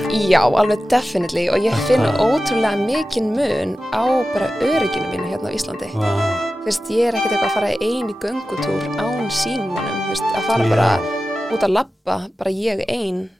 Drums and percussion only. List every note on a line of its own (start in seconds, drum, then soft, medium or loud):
0.04 high woodblock soft
0.04 low woodblock soft
0.64 high woodblock medium
1.21 high woodblock soft
1.79 high woodblock soft
2.94 high woodblock medium
3.50 high woodblock soft
4.07 high woodblock soft
5.19 high woodblock medium
5.74 high woodblock soft
6.31 high woodblock soft
7.44 high woodblock medium
8.01 high woodblock soft
8.01 low woodblock soft
8.59 high woodblock soft
9.19 low woodblock soft
9.77 high woodblock medium
10.36 high woodblock soft
10.93 high woodblock soft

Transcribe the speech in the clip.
já, alveg definitely og ég finn það? ótrúlega mikinn mun á bara örygginu mínu hérna á Íslandi. Vá, Þú veist, ég er ekkert eitthvað að fara í eini göngutúr án símanum, þú veist, að fara já, bara út að labba, bara ég ein